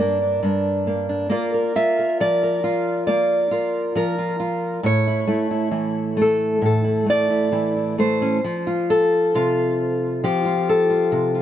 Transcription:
steel-string acoustic guitar
Already playing: G2 D5
0.00 A#3 D4
0.22 D4
0.43 G2 D4
0.87 A#3
1.09 D4
1.29 A#3 F4 A#4 D5
1.54 A#4
1.76 F4 E5
1.99 A#4
2.20 F3 D5
2.43 A#4
2.64 F4
3.07 A#3 D5
3.51 F4 A#4
3.95 F3 A#4
4.18 F4
4.40 F4
4.83 A2 C#5
5.07 E4
5.27 A3 E4
5.51 E4
5.71 E3 E4
6.17 A3
6.22 A4
6.61 A2
6.66 A4
6.84 E4
7.06 A3 D5
7.30 E4
7.52 E3 E4
7.76 E4
7.98 A3 C5
8.22 C#4
8.44 F3
8.67 F4
8.90 A4
9.35 C3 F4
10.24 F3 G4
10.45 F4
10.69 A4
10.90 F4
11.12 C3
11.35 F4

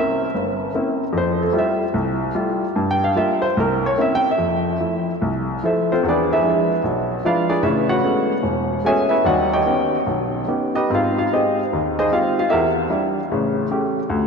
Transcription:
grand piano
Already playing: A#3 C4 C#4 E4 E5
0.34 G1
0.74 A#3 C4 C#4 E4
1.13 F2
1.18 C5
1.41 A4
1.53 G3 A3 E4 F4
1.58 E5
1.94 C2
2.35 G3 A3 E4 F4
2.76 G2
2.91 G5
3.04 F5
3.15 G3 A#3 F4 E5
3.42 C5
3.57 C2 A#4
3.86 C#5
3.97 A#3 C4 C#4 E4 E5
4.15 G5
4.31 E5
4.38 F2
4.80 F3 A3 E4
5.22 C2
5.63 F3 A3 E4 A4 C5 E5
5.92 C4 F4 A4 C5
6.03 E2
6.08 D4 G#4 B4 D5
6.33 E4 G#4 B4 E5
6.42 F3 G#3 D4 E4
6.83 B1
7.24 F3 G#3 D4 E4 F4 B4 D5 F5
7.49 D4 G#4 B4 D5
7.62 A1 C#3 E4 B4 C#5 E5
7.89 F#4 B4 C#5 F#5
8.03 G#3 A3 B3 C#4 F#4
8.43 E1
8.84 G#3 A3 B3 C#4 F#4 G#4 C#5 E5 G#5
9.09 E4 B4 C#5 E5
9.24 D#2 G3 F#4 C#5 D#5 F#5
9.53 G4 C#5 D#5 G5
9.66 B3 C#4 D#4 G4
10.06 B1 D#3
10.47 B3 C#4 D#4 G4
10.75 D#4 G4 B4 D#5
10.90 G#2 C4 F4
10.95 F5
11.18 F4 F5
11.32 G#3 C4 D#4 G4 G#4 C5 D#5
11.73 D#2
11.99 D#4 G#4 C5 D#5
12.11 G#3 C4 F4 G4 F5
12.39 F4 F5
12.50 E2 E4 G4 A#4 E5
12.90 G3 D4 E4
13.32 A1 C#3
13.71 A3 C#4 G4
14.10 D2

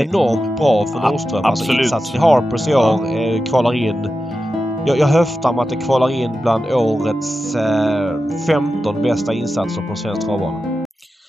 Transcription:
nylon-string guitar
0.10 A2
0.33 E4
0.57 E3
0.80 E4
1.03 E3
1.25 C4
1.46 E3
1.70 E4
1.92 E3
2.14 A2
2.36 E4
2.60 E3
2.83 E4
3.06 E3
3.32 C4
3.56 E3
3.81 E4
4.07 E3
4.31 A2
4.54 E4
4.77 E3
5.01 E4
5.22 E3
5.45 C4
5.68 E3
5.90 E4
6.12 E3
6.34 D3
6.56 F4
6.79 D4
7.00 F4
7.21 D4
7.44 B3
7.66 D4
7.86 F4
8.08 D4
8.30 E3
8.51 D4
8.73 G#3
8.95 D4
9.17 G#3
9.40 D4
9.63 F3
9.87 A3
10.13 A3 E4
10.38 E3
10.64 C4

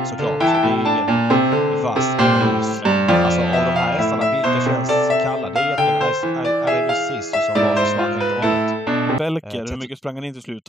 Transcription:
grand piano
Already playing: F4 F5
0.19 D3
0.40 E3 E4 G5
0.48 A5
0.54 G5
0.63 A2
0.85 D4 A5
1.08 A#2
1.30 C3 C4
1.52 D3
1.96 C3
2.19 A#2 G4 C5
2.41 A2
2.85 G2
3.08 F2 F4 D5
3.53 E5
3.76 F5
3.98 A2 E4 E5
4.21 E5
4.44 B2 C5
4.66 C3
4.89 A4 D5
5.10 E5
5.56 F5
5.78 D3 G5
6.01 C5
6.23 E3
6.45 D5
6.67 G#4 E5
6.89 F5
7.33 E5
7.55 G#2 E4 D5
7.77 C5
7.99 F4
8.20 B4
8.42 A2 E4 A4
8.87 B2 D4
9.09 C3

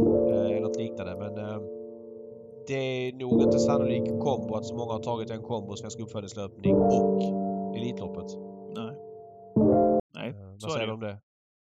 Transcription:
upright piano
0.00 A#3 F4
0.06 A4 C5
0.14 D5
3.31 A#3 F4
3.39 A4
3.43 C5 D5
6.65 G3
6.69 D4 A4
6.77 A#4
6.81 F5
9.56 A3
9.61 D#4 G4
9.68 C5
9.72 F5

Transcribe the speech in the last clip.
Eh, eller något liknande men eh, det är nog inte sannolik kombo att så många har tagit en kombo Svensk uppfödningslöpning och Elitloppet. Nej. Nej, Eh, så vad säger du om det?